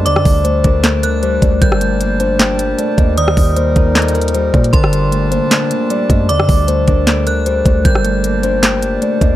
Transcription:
<<
  \new Staff \with { instrumentName = "Synth bell" } { \time 4/4 \key g \minor \tempo 4 = 154 d'''4 r4. fis'''4. | g'''1 | ees'''4 r2. | c'''1 |
d'''4 r4. fis'''4. | g'''1 | }
  \new Staff \with { instrumentName = "Kalimba" } { \time 4/4 \key g \minor d''4 c''8 bes'8 a'8 bes'8 c''8 d''8 | bes'4 r8 c''4. d''8 ees''8 | d''4 c''8 bes'8 a'8 bes'8 c''8 d''8 | bes'4 r8 c''4. d''8 ees''8 |
d''4 c''8 r8 a'8 bes'8 c''8 d''8 | bes'4 r8 c''4. d''8 ees''8 | }
  \new Staff \with { instrumentName = "Accordion" } { \time 4/4 \key g \minor << { a''1~ | a''1 | bes'1 | a''1~ |
a''1~ | a''1 | } \\ { d'1 | d'1 | ees'1 | d'1 |
d'1~ | d'1 | } >> }
  \new Staff \with { instrumentName = "Accordion" } { \clef bass \time 4/4 \key g \minor << { g1~ | g1~ | g1 | g1~ |
g1~ | g1 | } \\ { a1 | bes,1~ | bes,1~ | bes,1 |
a1 | bes,1 | } >> }
  \new Staff \with { instrumentName = "Clean electric guitar" } { \time 4/4 \key g \minor d8 g8 a8 d'8 d''4 g8 a8 | g8 a8 bes8 d'8 g'4 a8 bes8 | ees8 g8 bes8 ees'8 ees''4 g8 bes8 | d8 g8 a8 bes8 d'4 g8 a8 |
d8 g8 a8 d'8 d''4 g8 a8 | g8 a8 bes8 d'8 g'4 a8 bes8 | }
  \new Staff \with { instrumentName = "808-style bass" } { \clef bass \time 4/4 \key g \minor ees,16 fis,16 d,4 d,2 d,8 | g,,2. r8 ees,8~ | ees,8 ees,4 ees,2 bes,8 | g,,4.~ g,,16 r4. r16 fis,8 |
ees,16 fis,16 d,4 d,2 d,8 | g,,2. r8 ees,8 | }
  \new DrumStaff \with { instrumentName = "Drums" } \drummode { \time 4/4 hh16 ss16 <hho bd>8 hh8 <hh bd>8 <hc hh sn>8 hh8 hh8 <hh bd>8 | <hh bd>16 ss16 hh8 hh8 hh8 <hc hh sn>8 hh8 hh8 <hh bd>8 | hh16 ss16 <hho bd>8 hh8 <hh bd>8 \tuplet 3/2 { <hc hh sn>16 hh16 hh16 hh16 hh16 hh16 } hh8 <hh bd>16 hh16 | <hh bd>16 ss16 hh8 hh8 hh8 <hc hh sn>8 hh8 hh8 <hh bd>8 |
hh16 ss16 <hho bd>8 hh8 <hh bd>8 <hc hh sn>8 hh8 hh8 <hh bd>8 | <hh bd>16 ss16 hh8 hh8 hh8 <hc hh sn>8 hh8 hh8 <hh bd>8 | }
>>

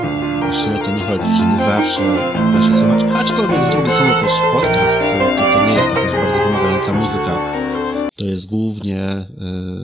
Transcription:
<<
  \new Staff \with { instrumentName = "Violin" } { \time 3/4 \key f \mixolydian \tempo 4 = 156 f''4 g''4 f''4 | a''4 g''4 f''4 | c''4 d''4 c''4 | \key d \phrygian d''4 fis''4 a''4 |
g''4 f''2 | ees''4 c''2 | a'4 a'8 bes'8 c''8 d''8 | }
  \new Staff \with { instrumentName = "Grand piano" } { \time 3/4 \key f \mixolydian d,8 f'8 bes'8 a'8 bes'8 f'8 | f,8 f'8 c''8 bes'8 c''8 f'8 | a,,8 f'8 c''8 bes'8 c''8 f'8 | \key d \phrygian a,,8 a'8 c''8 bes'8 c''8 a'8 |
bes,,8 g'8 d'8 c'8 g'8 d'8 | c,8 c''8 aes'8 g'8 aes'8 c''8 | d,8 a'8 d'8 c'8 a'8 d'8 | }
  \new Staff \with { instrumentName = "Cello" } { \time 3/4 \key f \mixolydian d'2~ d'8 r8 | a4 c'8 ees'8 d'8 c'8 | a2~ a8 r8 | \key d \phrygian fis'4 a'4 c''4 |
bes'4. c''8 d''4 | c''8 bes'8 aes'4 g'4 | fis'2 r4 | }
>>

